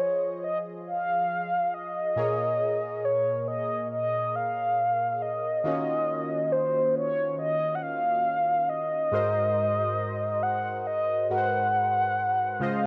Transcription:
Already playing: synth keys F3 F4 G#4 D#5
0.00 soft synth lead C#5
0.44 soft synth lead D#5
0.87 soft synth lead F5
1.74 soft synth lead D#5
2.16 synth keys A#2 A#3 G#4 A#4 C#5
3.05 soft synth lead C#5
3.48 soft synth lead D#5
3.92 soft synth lead D#5
4.35 soft synth lead F5
5.22 soft synth lead D#5
5.64 synth keys D#3 A#3 C#4 F4 F#4
6.52 soft synth lead C5
6.95 soft synth lead C#5
7.39 soft synth lead D#5
7.75 soft synth lead F#5
7.82 soft synth lead F5
8.69 soft synth lead D#5
9.11 synth keys G#2 G#3 F#4 A#4 C5
10.43 soft synth lead F#5
10.87 soft synth lead D#5
11.30 synth keys G#2 G#3 F#4 A#4 B4, soft synth lead F#5
11.38 synth keys C5
12.60 synth keys C#3 G#3 F4 C5 D#5, soft synth lead F5

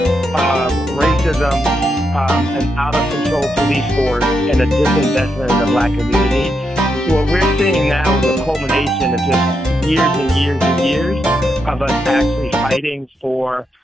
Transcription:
0.05 steel-string acoustic guitar F2 C5, upright bass F2
0.23 steel-string acoustic guitar A#4
0.37 steel-string acoustic guitar F3 A3 C4 F4 A4, five-string banjo A3 C4 F4, mandolin C4 F4 C5 A5
0.54 steel-string acoustic guitar C4 F4 G4
0.69 upright bass D2, steel-string acoustic guitar G2 A4
0.87 steel-string acoustic guitar A#4
1.01 upright bass C2, steel-string acoustic guitar A2 C5, five-string banjo A3 C4 F4, mandolin C4 F4 C5 A5
1.19 steel-string acoustic guitar C#5
1.33 upright bass A#1, steel-string acoustic guitar A#2 D5
1.51 steel-string acoustic guitar F5
1.64 steel-string acoustic guitar D3 A#3 D4 F4 G5, mandolin A#3 F4 D5 A#5, five-string banjo A#3 D4
1.82 steel-string acoustic guitar F5
1.97 upright bass F2, steel-string acoustic guitar F2
2.28 steel-string acoustic guitar D3 A#3 D4 F4, mandolin A#3 F4 D5 A#5, five-string banjo A#3 D4
2.46 steel-string acoustic guitar D4 F4
2.60 upright bass A#1, steel-string acoustic guitar A#2
2.92 steel-string acoustic guitar D3 A#3 D4 F4 D#5, mandolin A#3 F4 D5 A#5, five-string banjo A#3 D4
3.10 steel-string acoustic guitar D4 F4 C#5
3.25 upright bass A#1, steel-string acoustic guitar F2 D5
3.42 steel-string acoustic guitar D#5
3.56 upright bass A1, steel-string acoustic guitar D3 A#3 D4 F4 F5, mandolin A#3 F4 D5 A#5, five-string banjo A#3 D4
3.74 steel-string acoustic guitar F#5
3.89 upright bass G1, steel-string acoustic guitar G2, fiddle G4
4.06 fiddle A4
4.21 steel-string acoustic guitar G3 A#3 D4 G4, five-string banjo G3 D4, mandolin A#3 G4 D5 G5, fiddle A#4
4.38 steel-string acoustic guitar D4 G4
4.53 upright bass D2, steel-string acoustic guitar D3 A#4
4.71 steel-string acoustic guitar C5
4.85 steel-string acoustic guitar G3 A#3 D4 G4 D5, five-string banjo G3 D4, mandolin A#3 G4 D5 G5
5.02 steel-string acoustic guitar D4 G4 D#5
5.17 upright bass G1, steel-string acoustic guitar G2 D5
5.48 steel-string acoustic guitar G3 A#3 D4 G4, five-string banjo G3 D4, mandolin A#3 G4 D5 G5
5.66 steel-string acoustic guitar D4 G4 C5
5.81 upright bass A1, steel-string acoustic guitar D3 A#4
5.99 steel-string acoustic guitar D4
6.12 upright bass A#1, steel-string acoustic guitar G3 A#3 D4 G4, five-string banjo G3 D4, mandolin A#3 G4 D5 G5
6.31 steel-string acoustic guitar C5
6.45 upright bass C2, steel-string acoustic guitar C3
6.63 fiddle F4
6.76 steel-string acoustic guitar D#3 G3 C4 G4, five-string banjo G3 C4 D#4, mandolin C4 G4 D#5 G5, fiddle G4
6.94 steel-string acoustic guitar C4 G4
7.09 upright bass G1, steel-string acoustic guitar G2, fiddle A4
7.26 fiddle G4
7.41 steel-string acoustic guitar D#3 G3 C4 G4, five-string banjo G3 C4 D#4, mandolin C4 G4 D#5 G5
7.58 steel-string acoustic guitar C4 G4 A4
7.73 upright bass C2, steel-string acoustic guitar C3 C5
7.91 steel-string acoustic guitar D#4
8.04 steel-string acoustic guitar D#3 G3 C4 G4, five-string banjo G3 C4 D#4, mandolin C4 G4 D#5 G5
8.23 steel-string acoustic guitar C4 G4 C5
8.36 upright bass G1, steel-string acoustic guitar A2 D#5
8.55 steel-string acoustic guitar E5
8.69 steel-string acoustic guitar G2 F5, five-string banjo G3 C4 D#4, mandolin C4 G4 D#5 G5
8.87 steel-string acoustic guitar G5
9.00 upright bass F2, steel-string acoustic guitar F2 A5
9.18 steel-string acoustic guitar G5
9.32 steel-string acoustic guitar F3 A3 C4 F4 F5, five-string banjo A3 C4 F4, mandolin C4 F4 C5 A5
9.50 steel-string acoustic guitar C4 F4 D5
9.65 upright bass C2, steel-string acoustic guitar C3 C5
9.82 steel-string acoustic guitar A#4
9.96 steel-string acoustic guitar F3 A3 C4 F4 A4, five-string banjo A3 C4 F4, mandolin C4 F4 C5 A5
10.14 steel-string acoustic guitar C4 F4 G4
10.29 upright bass F2, steel-string acoustic guitar F2 A4
10.60 steel-string acoustic guitar F3 A3 C4 F4, five-string banjo A3 C4 F4, mandolin C4 F4 C5 A5
10.78 steel-string acoustic guitar C4 F4 C5
10.93 upright bass D2, steel-string acoustic guitar G2
11.24 upright bass C2, steel-string acoustic guitar A2 D5, five-string banjo A3 C4 F4, mandolin C4 F4 C5 A5
11.42 steel-string acoustic guitar C5
11.56 upright bass A#1, steel-string acoustic guitar A#2
11.88 steel-string acoustic guitar D3 A#3 D4 F4, mandolin A#3 F4 D5 A#5, five-string banjo A#3 D4
12.05 steel-string acoustic guitar D4 F4 C5
12.21 upright bass A#1, steel-string acoustic guitar A#2
12.52 upright bass A1, steel-string acoustic guitar A2 D5, mandolin A#3 F4 D5 A#5, five-string banjo A#3 D4
12.71 steel-string acoustic guitar C5

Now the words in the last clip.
of racism, um, an out of control police force, and a disinvestment in the black community. So what we're seeing now is a culmination of just years and years and years of us actually fighting for